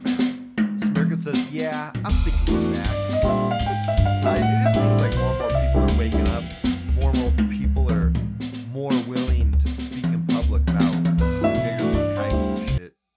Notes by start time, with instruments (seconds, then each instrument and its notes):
0.05 snare
0.18 snare, hi-hat pedal
0.58 high tom
0.82 high tom
0.95 mid tom
1.33 snare, hi-hat pedal
1.58 snare
1.71 snare
1.95 muted upright bass stroke, floor tom
2.09 upright bass E1, kick, snare, crash
2.33 kick
2.47 upright bass E2, grand piano E3 A3 D4 F#4, hi-hat pedal, ride
2.60 snare
2.73 snare
2.84 upright bass G2, hi-hat pedal, ride
2.90 grand piano D5
3.09 grand piano D#5, snare
3.22 upright bass A#2, grand piano D3 G3 C4 F4, ride
3.29 grand piano E5
3.51 grand piano F5
3.59 upright bass G#2, hi-hat pedal, ride
3.66 grand piano G5
3.84 ride
3.88 grand piano E5
3.97 upright bass G2, ride
4.05 grand piano F5
4.22 grand piano D3 G3 C4 F#4 E5, ride
4.36 upright bass A2, ride
4.42 grand piano F#5
4.66 grand piano E5
4.73 upright bass A1, grand piano D3 G3 C4 E4, hi-hat pedal, ride
4.80 grand piano D5
4.98 ride
5.03 grand piano B4
5.12 upright bass B1, hi-hat pedal, ride
5.17 grand piano C5
5.36 muted upright bass stroke
5.40 grand piano D5
5.49 upright bass C2, ride
5.55 grand piano E5
5.74 grand piano D3 G3 C4 E4
5.88 upright bass D2, hi-hat pedal, ride
6.12 grand piano D3 G3 C4 E4, kick, ride
6.25 upright bass E2, hi-hat pedal, ride
6.50 muted upright bass stroke, ride
6.64 upright bass F2, snare
6.89 kick
7.00 kick, hi-hat pedal
7.13 snare
7.26 kick
7.38 high tom
7.64 kick
7.77 kick
7.89 mid tom
8.02 kick
8.14 floor tom, hi-hat pedal
8.40 snare
8.53 snare
8.90 snare
9.15 snare
9.27 kick, hi-hat pedal
9.41 kick
9.53 kick
9.65 snare
9.78 snare
9.91 snare
10.04 mid tom
10.29 snare
10.42 kick, hi-hat pedal
10.55 kick
10.67 mid tom
10.80 snare
10.93 mid tom
11.05 mid tom
11.17 upright bass G2, grand piano B3 B4, kick, crash
11.41 grand piano E3 A3 D4 E4 F#4 E5
11.55 upright bass B2, hi-hat pedal, ride
11.78 grand piano E3 A3 D4 F#4, ride
11.92 upright bass G2, grand piano D4 D5, hi-hat pedal
12.16 grand piano C4 C5, ride
12.30 upright bass D2, grand piano D3 G3 C4 E4, ride
12.55 snare
12.67 upright bass C2, hi-hat pedal, ride